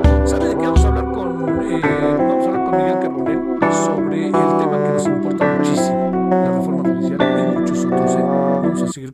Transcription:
<<
  \new Staff \with { instrumentName = "Grand piano" } { \time 5/8 \key d \mixolydian \tempo 4 = 84 d'8 e'8 fis'4 e'8 | d'8 e'8 fis'4 e'8 | d'8 e'8 fis'4 e'8 | d'8 e'8 fis'4 e'8 |
d'8 e'8 fis'4 e'8 | }
  \new Staff \with { instrumentName = "Tonewheel organ" } { \time 5/8 \key d \mixolydian <c' g' b'>2~ <c' g' b'>8 | <c' e' fis'>2~ <c' e' fis'>8 | <g d' fis'>2~ <g d' fis'>8 | <fis c' e'>2~ <fis c' e'>8 |
<fis b e' d''>2~ <fis b e' d''>8 | }
  \new Staff \with { instrumentName = "Bassoon" } { \clef bass \time 5/8 \key d \mixolydian g,8. e16 r4. | d16 d16 c'8 r16 fis8 r8. | e8 r8 e8 d8 r8 | d16 d16 c'8 r16 fis8 r8. |
c8 r8 c8 cis8 r8 | }
  \new DrumStaff \with { instrumentName = "Drums" } \drummode { \time 5/8 <hh bd>8 hh8 <hh bd>8 r4 | r4. r4 | r4. r4 | r4. r4 |
r4. r4 | }
>>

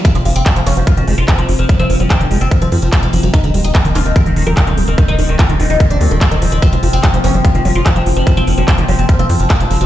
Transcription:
<<
  \new Staff \with { instrumentName = "Synth drone" } { \clef bass \time 4/4 \key ees \dorian \tempo 4 = 146 <f c'>1~ | <f c'>1~ | <f c'>1~ | <f c'>1~ |
<f c'>1~ | <f c'>1 | }
  \new Staff \with { instrumentName = "Acid bass" } { \clef bass \time 4/4 \key ees \dorian f16 f16 f'16 r16 ges16 f16 f16 ges16 f16 ees16 aes16 r16 f16 f16 f'16 r16 | ges16 f16 f16 ges16 f16 ees16 aes16 r16 f16 f16 f'16 r16 ges16 f16 f16 ges16 | ees16 d16 g16 r16 ees16 ees16 ees'16 r16 f16 ees16 ees16 f16 ees16 d16 g16 r16 | ees16 ees16 ees'16 r16 f16 ees16 ees16 f16 ees16 d16 g16 d16 g16 ees16 f16 r16 |
f16 f16 f'16 r16 ges16 f16 f16 ges16 f16 ees16 ges16 r16 f16 f16 f'16 r16 | ges16 f16 f16 ges16 f16 ees16 ges16 r16 f16 f16 f'16 r16 ges16 f16 f16 ges16 | }
  \new Staff \with { instrumentName = "Oud" } { \clef bass \time 4/4 \key ees \dorian c'16 f16 f16 c'16 f16 f16 des'16 f16 f'16 f16 f16 f'16 f16 f16 r16 f16 | f16 c'16 f16 f16 c'16 f16 f16 c'16 f16 c'16 f16 f16 bes16 f16 f16 f16 | ees'16 ees16 ees16 ees'16 ees16 ees16 f'16 ees16 bes'16 ees16 ees16 bes'16 ees16 ees16 r16 ees16 | ees16 ees'16 ees16 ees16 f'16 ees16 ees16 ees'16 ees16 d'16 ees16 ees16 c'16 ees16 ees16 ees16 |
c'16 f16 f16 c'16 f16 f16 des'16 f16 f'16 f16 f16 f'16 f16 f16 r16 f16 | f16 c'16 f16 f16 c'16 f16 f16 c'16 f16 c'16 f16 f16 bes16 f16 f16 f16 | }
  \new Staff \with { instrumentName = "Analog synth bass" } { \clef bass \time 4/4 \key ees \dorian r16 f,,16 f,,16 f,,16 r16 f,,16 f,,16 f,,16 r16 f,,16 f,,16 f,,16 r16 f,,16 f,,16 f,,16 | r16 f,,16 f,,16 f,,16 r16 f,,16 f,,16 f,,16 r16 f,,16 f,16 f,,16 r16 f,,16 f,,16 f,,16 | r16 ees,,16 ees,,16 ees,,16 r16 ees,,16 ees,,16 ees,,16 r16 ees,,16 ees,,16 ees,,16 r16 ees,,16 ees,,16 ees,,16 | r16 ees,,16 ees,,16 ees,,16 r16 ees,,16 ees,,16 ees,,16 r16 ees,,16 ees,16 ees,,16 r16 ees,,16 ees,,16 ees,,16 |
r16 f,,16 f,,16 f,,16 r16 f,,16 f,,16 f,,16 r16 f,,16 f,,16 f,,16 r16 f,,16 f,,16 f,,16 | r16 f,,16 f,,16 f,,16 r16 f,,16 f,,16 f,,16 r16 f,,16 f,16 f,,16 r16 f,,16 f,,16 f,,16 | }
  \new DrumStaff \with { instrumentName = "Drums" } \drummode { \time 4/4 <hh bd>16 hh16 hho16 hh16 <hc hh bd>16 hh16 <hc hho>16 hh16 <hh bd>16 hh16 hho16 hh16 <hc hh bd>16 hh16 hho16 hh16 | <hh bd>16 hh16 hho16 hh16 <hc hh bd>16 hh16 hho16 hh16 <hh bd>16 hh16 hho16 hh16 <hc hh bd>16 hh16 hho16 hh16 | <hh bd>16 hh16 hho16 hh16 <hc hh bd>16 hh16 <hc hho>16 hh16 <hh bd>16 hh16 hho16 hh16 <hc hh bd>16 hh16 hho16 hh16 | <hh bd>16 hh16 hho16 hh16 <hc hh bd>16 hh16 hho16 hh16 <hh bd>16 hh16 hho16 hh16 <hc hh bd>16 hh16 hho16 hh16 |
<hh bd>16 hh16 hho16 hh16 <hc hh bd>16 hh16 <hc hho>16 hh16 <hh bd>16 hh16 hho16 hh16 <hc hh bd>16 hh16 hho16 hh16 | <hh bd>16 hh16 hho16 hh16 <hc hh bd>16 hh16 hho16 hh16 <hh bd>16 hh16 hho16 hh16 <hc hh bd>16 hh16 hho16 hh16 | }
>>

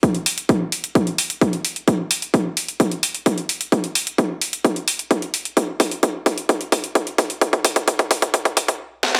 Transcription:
\new DrumStaff \with { instrumentName = "Drums" } \drummode { \time 4/4 \tempo 4 = 130 <hh bd>16 hh16 hho16 hh16 <hh bd>8 hho16 hh16 <hh bd>16 hh16 hho16 hh16 <hh bd>16 hh16 hho16 hh16 | <hh bd>8 hho16 hh16 <hh bd>8 hho16 hh16 <hh bd>16 hh16 hho16 hh16 <hh bd>16 hh16 hho16 hh16 | <hh bd>16 hh16 hho16 hh16 <hh bd>8 hho16 hh16 <hh bd>16 hh16 hho16 hh16 <hh bd>16 hh16 hho16 hh16 | <hh bd>8 <hho bd>16 hh16 <hh bd>8 <hho bd>16 hh16 <hh bd>16 hh16 <hho bd>16 hh16 <hh bd>16 hh16 <hho bd>16 hh16 |
<hh bd>16 <hh bd>16 <hho bd>16 <hh bd>16 <hh bd>16 <hh bd>16 <hho bd>16 <hh bd>16 <hh bd>16 <hh bd>16 <hho bd>16 <hh bd>16 r8 sn16 sn16 | }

